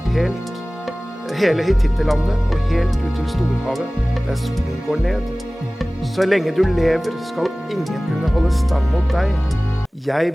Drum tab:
HH |--x---x---x---x-|--x---x---x---x-|--x---x---x---x-|
SD |----r-------r---|----r-------r---|----r-------r---|
T2 |-------o--------|-----------o-o--|-------o--------|
BD |--------o-------|--------o-------|--------o-------|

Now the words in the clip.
helt, hele Hittittelandet og helt ut til storhavet, der solen går ned. Så lenge du lever, skal ingen kunne holde stand mot deg. Jeg